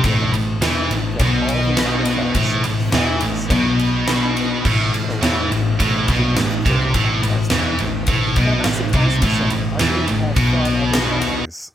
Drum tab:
CC |----------------|----------------|x---------------|----------------|
RD |x-x-x-x-x-x-x-x-|x-x-x-x-x-x-x-x-|--x-x-x-x-x-x-x-|x-x-x-x-x-x-x-x-|
SD |----o-------o-o-|---oo-------o---|---oo-------o-o-|----o-------o---|
BD |o-------o-------|o-------o-------|o-------o-o---o-|o-------o-o---o-|

CC |----------------|
RD |x-x-x-x-x-x-x-x-|
SD |----o-------o-o-|
BD |o-------o-------|